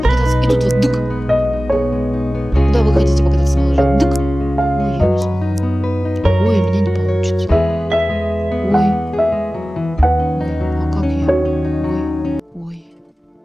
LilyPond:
<<
  \new Staff \with { instrumentName = "Grand piano" } { \time 6/8 \key b \major \tempo 4. = 48 << { r8 b'4 dis''8 cis''4 | r8 cis''4 eis''4 eis''8 | dis''4. cis''4. | e''8 e''4 fis''8 e''4 |
fis''4. cis''4. | } \\ { r8 <dis' gis'>4. gis'4 | r8 <eis' gis'>4 <gis' cis''>4. | <fis' b'>4. ais'4. | gis'4. r4. |
b'4. fis'4. | } >> }
  \new Staff \with { instrumentName = "Clean electric guitar" } { \time 6/8 \key b \major b'4. r4. | r2. | r4. ais'4. | r8 e''4. r4 |
r2. | }
  \new Staff \with { instrumentName = "Steel-string acoustic guitar" } { \time 6/8 \key b \major << { r16 dis'16 b8 dis'16 b8 dis'16 b8 dis'16 b16 | <gis cis' eis' gis'>16 eis'16 cis'8 eis'16 cis'8 eis'16 cis'8 eis'16 cis'16 | r16 b'16 dis'8 b'16 dis'16 r16 cis''16 ais'8 cis''16 ais'16 | <gis b gis' b'>16 b16 gis'8. b8 b16 gis'4 |
r16 cis'16 dis'8. cis'8 cis'16 dis'8. cis'16 | } \\ { b,8. gis8. b,8. gis8. | cis8. gis8. cis8. gis8. | fis8. b8. fis8. fis'8. | e8. gis8. e8. gis16 fis16 e16 |
dis8. fis8. dis8. fis8. | } >> }
  \new Staff \with { instrumentName = "Upright bass" } { \clef bass \time 6/8 \key b \major b,,2. | cis,2. | fis,4. fis,4. | e,2. |
dis,2. | }
>>